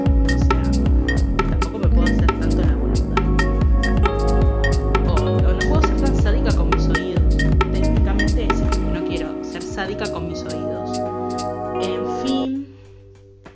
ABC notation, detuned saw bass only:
X:1
M:4/4
L:1/16
Q:"Swing 16ths" 1/4=135
K:G#m
V:1 name="Detuned saw bass" clef=bass
G,,,2 B,,,8 F,,, D,,,3 z2 | G,,,16 | G,,,2 G,,,12 G,,2 | G,,,2 G,,,12 z2 |
G,,,2 G,,,8 F,,,4 G,,,2 | z16 | z16 |]